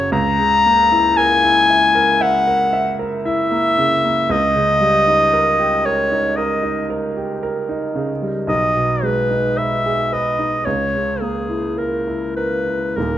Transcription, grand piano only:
Already playing: C#3 C#4 F#4 A4 C#5
0.12 C#2
0.39 C#3
0.66 A#3
0.92 E4
1.17 A#4
1.44 E4
1.70 E5
1.95 A#4
2.21 E5
2.47 A#4
2.73 E5
2.99 A#4
3.25 E4
3.51 A#3
3.78 C#3
4.04 A#3
4.30 C#2
4.55 C#3
4.80 G3
5.08 D#4
5.33 A#4
5.60 G4
5.86 A#4
6.12 D#4
6.38 A#4
6.63 D#4
6.90 A#4
7.17 G4
7.43 A#4
7.69 D#4
7.95 C#3
8.22 G3
8.47 B1
8.76 B2
9.03 G#3
9.31 D#4
9.59 B4
9.86 G#4
10.12 B4
10.39 D#4
10.67 C#2
10.94 C#3
11.21 A#3
11.49 E4
11.78 A#4
12.08 E4
12.37 A#4
12.68 E4
12.97 D#1 D#2

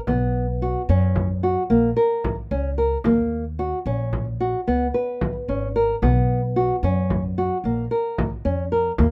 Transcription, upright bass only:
0.08 B1
0.89 F#2
1.70 A#1
2.51 C#2
3.05 D#2
3.86 A#1
4.68 C#2
5.48 G#1
6.02 B1
6.83 F#2
7.64 A#1
8.45 F2
8.99 D#2

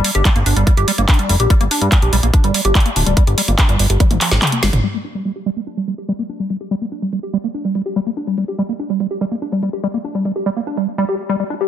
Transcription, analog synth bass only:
0.15 G1
0.36 G1
0.46 G1
0.56 G1
0.77 G1
0.98 G1
1.29 F1
1.40 A#1
1.61 G1
1.81 G2
2.02 A#1
2.13 A#1
2.23 A#1
2.44 G1
2.65 G1
2.96 D1
3.06 D1
3.27 G1
3.48 G1
3.69 G1
3.79 G1
3.90 G1
4.11 G#1
4.31 G#1
4.63 G1
4.73 G1

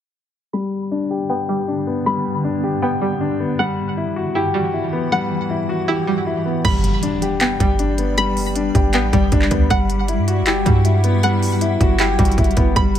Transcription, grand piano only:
0.53 G3
0.91 D4
1.10 G4
1.30 G5
1.49 G4
1.68 D4
1.87 B3
2.06 G3
2.44 D4
2.63 G4
2.82 G5
3.02 G4
3.21 D4
3.40 B3
3.59 G3
3.97 E4
4.16 F#4
4.35 G4
4.54 F#4
4.74 E4
4.93 B3
5.12 G3
5.50 E4
5.69 F#4
5.88 G4
6.07 F#4
6.26 E4
6.45 B3
6.65 G3
7.03 D4
7.22 G4
7.41 G5
7.60 G4
7.79 D4
7.98 B3
8.18 G3
8.56 D4
8.75 G4
8.94 G5
9.13 G4
9.32 D4
9.51 B3
9.70 G3
10.09 E4
10.28 F#4
10.47 G4
10.66 F#4
10.85 E4
11.04 B3
11.23 G3
11.61 E4
11.81 F#4
12.00 G4
12.19 F#4
12.38 E4
12.57 B3
12.76 G3

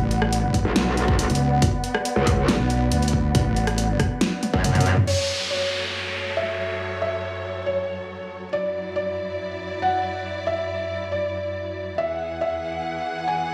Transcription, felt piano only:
5.07 C#5
5.51 C#5
6.37 E5
7.02 E5
7.66 C#5
8.53 D5
8.96 D5
9.82 F#5
10.47 E5
11.12 D5
11.98 E5
12.41 E5
13.28 G#5

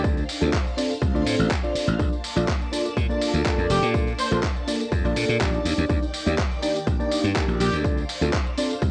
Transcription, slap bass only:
Already playing: D2
0.42 D2
1.02 C2
1.15 D2
1.26 A2
1.39 A1
1.75 muted slap bass stroke
1.88 A1
1.99 A#1
2.36 A#1
2.97 A#2
3.34 D2
3.58 F2
3.70 F1
3.82 A#2
4.31 A#1
4.92 F2
5.05 A#1
5.16 A#2
5.29 A#2
5.41 A#1
5.65 D#2
5.78 D#2
5.89 D#2
6.26 D#2
6.87 A#1
7.24 G2
7.48 A#1
7.60 A#1
7.72 D2
8.21 D2
8.82 C2

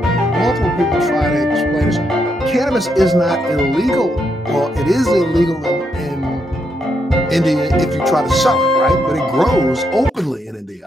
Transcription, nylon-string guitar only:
0.04 A#2
0.34 A#3 D4 F4
0.63 F2
0.92 A#3 D4 F4
1.22 D3
1.51 A3 D4 F4
1.81 A2
2.10 A3 D4 F4
2.40 C3
2.69 G3 C4 E4
2.99 G2
3.28 G3 C4 E4
3.58 D3
3.87 A3 D4 F4
4.17 A2
4.46 A3 D4 F4
4.75 A#2
5.04 A#3 D4 F4
5.33 F2
5.64 A#3 D4 F4
5.93 F2
6.23 F3 A3 C4
6.53 C3
6.82 F3 A3 C4
7.12 F2
7.72 F3 A3 C4
8.31 C3
8.89 G3 C4 E4
9.47 F2
10.06 A3 C4

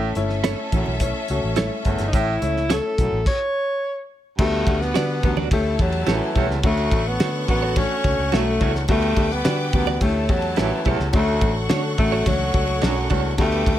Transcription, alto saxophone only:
2.07 D#4
2.14 E4
2.72 A4
3.27 C#5
4.40 A3
4.82 B3
5.24 B3
5.53 A3
5.81 F#3
6.10 E3
6.66 A3
7.08 B3
7.50 B3
7.78 C#4
8.33 A3
8.91 A3
9.33 B3
9.75 B3
10.03 A3
10.30 F#3
10.58 E3
11.15 A3
11.99 A3
12.27 F#3
13.40 A3

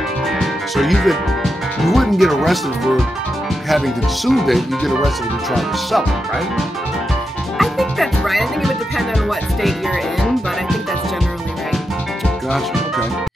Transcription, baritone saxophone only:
0.16 C2
0.33 D#2
0.59 G2
0.76 D#2
0.93 G2
1.20 C2
1.35 A#2
1.61 G2
1.78 A2
1.95 A#2
2.37 A#2
2.63 F2
2.81 A#2
2.99 A#2
3.26 A#2
3.43 D3
3.68 F2
3.86 G3
4.03 F2
4.29 D2
4.47 F2
4.71 C3
4.87 F3
5.04 F2
5.30 F2
5.47 A2
5.72 C3
5.88 A2
6.07 A#2
6.32 G2
6.49 A#2
6.74 F2
6.90 A#2
7.09 A#2
7.35 A#2
7.52 D3
7.77 F2
7.95 G3
8.13 D#2
8.39 C2
8.54 D#2
8.98 D#3
9.15 D#2
9.41 D#2
9.59 G2
9.83 A#2
10.01 A2
10.18 A#2
10.45 G2
10.62 A#2
10.87 F2
11.04 A#2
11.21 A#2
11.47 A#2
11.64 D3
11.90 F2
12.06 G3
12.24 F2
12.50 D2
12.68 F2
12.93 C3
13.09 F3

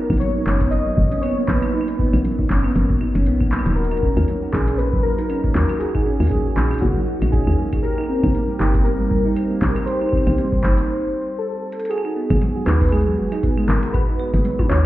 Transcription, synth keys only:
0.20 C#5
0.71 D#5
1.21 C#5
1.47 B4
3.76 A#4
4.52 G#4
4.78 B4
5.03 A#4
5.79 G#4
6.30 G#4
6.81 F#4
7.32 G#4
7.82 A#4
8.59 G4
8.84 A#4
9.86 C5
11.38 A4
11.89 G#4
12.66 B4
12.91 G#4
13.67 A#4
13.93 B4
14.69 C#5

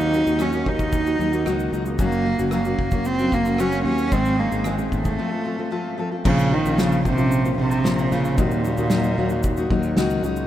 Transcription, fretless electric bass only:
Already playing: D#2
0.27 D#2
0.66 D#2
1.19 D#2
1.46 C#2
1.72 C#2
1.99 F#1
2.39 F#1
2.79 F#1
3.32 F#1
3.84 D#2
4.12 G#1
4.52 G#1
4.92 G#1
6.25 A#1
6.65 A#1
7.05 A#1
7.58 A#1
8.12 A#1
8.38 D#2
8.78 D#2
9.18 D#2
9.70 D#2
9.97 C#2
10.23 C#2

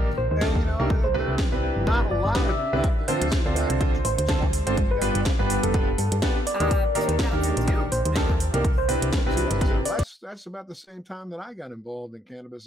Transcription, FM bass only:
Already playing: A#1
0.18 A#1
0.31 D#2
0.80 C2
1.28 C2
1.52 C2
1.76 G1
2.11 G1
2.25 G1
2.73 C2
3.21 D2
3.46 D2
3.70 C2
4.05 A1
4.18 D2
4.67 G1
5.15 G1
5.39 G1
5.63 F1
5.98 G2
6.12 G2
6.60 D#2
7.09 D#2
7.33 D#2
7.57 A#1
7.92 A#1
8.06 D#2
8.54 C2
9.02 C2
9.26 C2
9.51 G1
9.99 C2

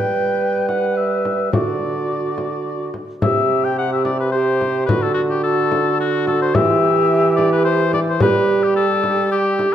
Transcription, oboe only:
Already playing: G5
0.68 F#5
0.97 E5
1.53 D5
3.22 E5
3.64 G5
3.78 F#5
3.92 E5
4.05 D5
4.20 B4
4.32 C5
4.86 B4
5.02 A4
5.14 F#4
5.30 G4
5.43 A4
6.00 F#4
6.27 A4
6.42 C5
6.55 E5
7.36 D5
7.52 B4
7.64 C5
7.93 D5
8.09 C5
8.22 B4
8.63 G4
8.76 A4
9.31 G4

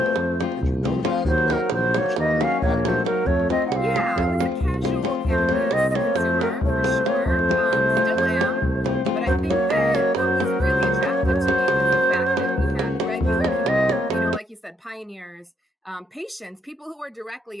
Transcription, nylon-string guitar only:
Already playing: F3 A3 C4 F4
0.40 F3 A3 C4 F4
0.83 F3 A3 C4 F4
1.03 F3 A3 C4 F4
1.49 F#3 A#3 D#4 F#4
1.96 F#3 A#3 D#4 F#4
2.40 F#3 A#3 D#4 F#4
2.84 F#3 A#3 D#4 F#4
3.05 F#3 A#3 D#4 F#4
3.49 F3 A3 C4 F4
3.95 F3 A3 C4 F4
4.39 F3 A3 C4 F4
4.82 F3 A3 C4 F4
5.03 F3 A3 C4 F4
5.49 F3 A3 C4 F4
5.94 F3 A3 C4 F4
6.39 F3 A3 C4 F4
6.83 F3 A3 C4 F4
7.05 F3 A3 C4 F4
7.49 F3 A3 C4 F4
7.95 F3 A3 C4 F4
8.40 F3 A3 C4 F4
8.84 F3 A3 C4 F4
9.05 F3 A3 C4 F4
9.50 F#3 A#3 C#4 F#4
9.94 F#3 A#3 C#4 F#4
10.40 F#3 A#3 C#4 F#4
10.83 F#3 A#3 C#4 F#4
11.04 F#3 A#3 C#4 F#4
11.47 F#3 A#3 C#4 F#4
11.92 F#3 A#3 C#4 F#4
12.36 F#3 A#3 C#4 F#4
12.79 F#3 A#3 C#4 F#4
13.00 F#3 A#3 C#4 F#4
13.44 F3 A3 C4 F4
13.88 F3 A3 C4 F4
14.33 F3 A3 C4 F4

